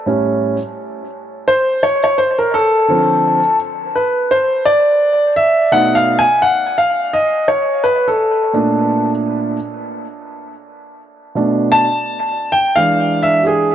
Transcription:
0.06 0.56 A2 medium
0.06 0.56 G3 medium
0.06 0.56 C#4 medium
1.48 1.84 C5 loud
1.83 2.02 C#5 loud
2.04 2.17 C#5 medium
2.18 2.38 C5 loud
2.39 2.54 A#4 medium
2.54 3.56 A4 loud
2.88 3.38 D3 medium
2.88 3.39 F3 medium
2.88 3.39 C4 medium
3.96 4.32 B4 medium
4.31 4.67 C5 medium
4.65 5.32 D5 loud
5.36 5.73 E5 loud
5.72 6.21 B2 medium
5.72 6.21 A3 medium
5.72 6.21 D#4 medium
5.72 5.96 F#5 loud
5.95 6.19 F5 loud
6.19 6.41 G#5 loud
6.42 6.78 F#5 loud
6.78 7.14 F5 medium
7.13 7.46 D#5 medium
7.48 7.84 C#5 medium
7.84 8.08 B4 medium
8.08 9.09 A4 medium
8.53 9.55 A#2 medium
8.53 9.56 A3 medium
8.53 9.56 D4 medium
11.35 11.85 B2 medium
11.35 11.85 A3 medium
11.35 11.86 D4 medium
11.72 12.56 A5 loud
12.52 12.77 G5 loud
12.76 13.74 E3 medium
12.76 13.74 G#3 medium
12.76 13.74 D4 medium
12.76 13.25 F5 loud
13.23 13.42 E5 medium
13.42 13.48 G4 medium
13.47 13.74 G#4 medium

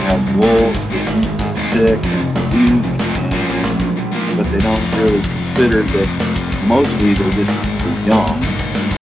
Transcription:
0.00 0.10 G3 medium
0.00 0.11 C4 loud
0.10 0.20 F2 medium
0.10 0.25 C3 medium
0.10 0.25 G3 medium
0.10 kick loud
0.10 open hi-hat medium
0.26 0.37 F2 medium
0.26 0.41 C3 medium
0.26 0.42 G3 medium
0.26 open hi-hat medium
0.42 0.59 A#1 medium
0.42 0.58 C3 medium
0.42 0.58 G3 loud
0.42 0.59 C4 loud
0.42 snare loud
0.42 open hi-hat medium
0.58 0.69 G#1 medium
0.58 0.73 G#2 medium
0.58 0.74 D#3 loud
0.58 0.74 G#3 loud
0.58 kick medium
0.58 open hi-hat medium
0.74 0.84 G#1 medium
0.74 0.89 G#2 medium
0.74 0.90 D#3 medium
0.74 kick loud
0.74 open hi-hat medium
0.90 1.01 G#1 medium
0.90 1.05 G#2 medium
0.90 1.05 D#3 medium
0.90 1.07 G#3 medium
0.90 open hi-hat medium
1.07 1.18 G#1 medium
1.07 1.21 G#2 medium
1.07 1.21 D#3 medium
1.07 snare loud
1.07 open hi-hat medium
1.23 1.33 G#1 medium
1.23 1.38 G#2 medium
1.23 1.38 D#3 medium
1.23 kick medium
1.23 open hi-hat medium
1.39 1.49 G#2 loud
1.39 1.54 G#2 medium
1.39 1.55 D#3 medium
1.39 kick loud
1.39 open hi-hat medium
1.56 1.66 D#2 medium
1.56 1.71 G#2 medium
1.56 1.71 D#3 loud
1.56 1.71 G#3 loud
1.56 open hi-hat medium
1.72 1.82 F1 medium
1.72 1.86 G#2 medium
1.72 1.86 D#3 medium
1.72 snare loud
1.72 open hi-hat medium
1.87 1.97 E1 medium
1.87 2.02 G#2 medium
1.87 2.02 D#3 medium
1.87 kick medium
1.87 open hi-hat medium
2.03 2.13 F1 medium
2.03 2.19 F2 medium
2.03 2.19 C3 loud
2.03 2.19 F3 loud
2.03 kick loud
2.03 open hi-hat medium
2.20 2.30 F1 medium
2.20 2.35 F2 medium
2.20 2.35 C3 medium
2.20 open hi-hat medium
2.35 2.56 F1 medium
2.35 2.50 F2 medium
2.35 2.50 C3 medium
2.35 snare loud
2.35 open hi-hat medium
2.51 2.66 F2 medium
2.51 2.67 C3 medium
2.51 2.68 F3 medium
2.51 kick medium
2.51 open hi-hat medium
2.67 2.77 A#1 medium
2.67 2.82 F2 medium
2.67 2.82 C3 medium
2.67 kick loud
2.67 open hi-hat medium
2.83 2.94 A#1 medium
2.83 2.98 F2 medium
2.83 2.98 C3 medium
2.83 open hi-hat medium
2.99 3.10 F1 medium
2.99 3.14 F2 medium
2.99 3.14 C3 loud
2.99 3.16 F3 loud
2.99 snare loud
2.99 open hi-hat medium
3.15 3.25 F1 medium
3.15 3.30 F2 medium
3.15 3.30 C3 medium
3.15 kick medium
3.15 open hi-hat medium
3.31 3.42 A#1 loud
3.31 3.47 A#2 medium
3.31 3.47 F3 loud
3.31 3.48 A#3 loud
3.31 kick loud
3.31 open hi-hat medium
3.48 3.58 A#1 medium
3.48 3.63 A#2 medium
3.48 3.63 F3 medium
3.48 3.64 A#3 loud
3.48 open hi-hat medium
3.63 3.73 A#1 medium
3.63 3.78 A#2 medium
3.63 3.79 F3 medium
3.63 snare loud
3.63 open hi-hat medium
3.79 3.90 A#1 medium
3.79 3.95 A#2 medium
3.79 3.95 F3 medium
3.79 kick medium
3.79 open hi-hat medium
3.96 4.10 A#2 medium
3.96 4.11 F3 medium
4.12 4.27 A#2 medium
4.12 4.27 F3 medium
4.12 4.27 A#3 loud
4.28 4.43 A#2 medium
4.28 4.44 F3 medium
4.28 snare medium
4.44 4.59 A#2 medium
4.44 4.59 F3 medium
4.44 floor tom medium
4.59 4.73 F1 medium
4.59 5.86 F2 medium
4.59 5.88 C3 loud
4.59 5.88 F3 loud
4.59 kick loud
4.59 crash loud
4.59 crash medium
4.76 4.89 F1 medium
4.76 kick medium
4.92 5.06 F2 medium
4.92 snare loud
4.92 crash medium
5.08 5.21 F1 medium
5.08 kick medium
5.23 5.37 F1 medium
5.23 kick loud
5.23 crash medium
5.40 5.54 F1 medium
5.55 5.69 F1 medium
5.55 snare loud
5.55 crash medium
5.72 5.85 D#2 medium
5.72 kick medium
5.87 6.01 F1 loud
5.87 6.99 F2 loud
5.87 7.00 C3 loud
5.87 7.00 F3 loud
5.87 kick loud
5.87 crash medium
6.04 6.17 F1 medium
6.04 kick medium
6.20 6.33 F2 loud
6.20 snare loud
6.20 crash medium
6.36 6.49 F1 medium
6.36 kick medium
6.52 6.65 F1 loud
6.52 kick loud
6.52 crash medium
6.69 6.82 F1 medium
6.84 6.98 F1 medium
6.84 snare loud
6.84 crash medium
7.00 7.13 G#1 medium
7.00 8.27 G#2 medium
7.00 8.28 D#3 loud
7.00 8.29 G#3 loud
7.00 kick medium
7.16 7.29 G#1 medium
7.16 kick loud
7.16 crash medium
7.32 7.45 G#1 medium
7.32 kick medium
7.48 7.61 G#2 loud
7.48 snare loud
7.48 crash medium
7.63 7.77 G#1 medium
7.63 kick medium
7.79 7.93 G#1 loud
7.79 kick loud
7.79 crash medium
7.96 8.09 G#1 medium
8.11 8.26 G#1 medium
8.11 snare loud
8.11 crash medium
8.27 8.41 G#1 medium
8.27 kick loud
8.41 8.57 G1 medium
8.41 8.97 D#3 medium
8.41 8.97 A#3 loud
8.41 kick loud
8.41 crash medium
8.46 8.97 D#4 loud
8.59 8.73 G1 medium
8.59 kick medium
8.75 8.90 G2 loud
8.75 snare loud
8.75 crash medium
8.91 8.97 G1 medium
8.91 kick medium

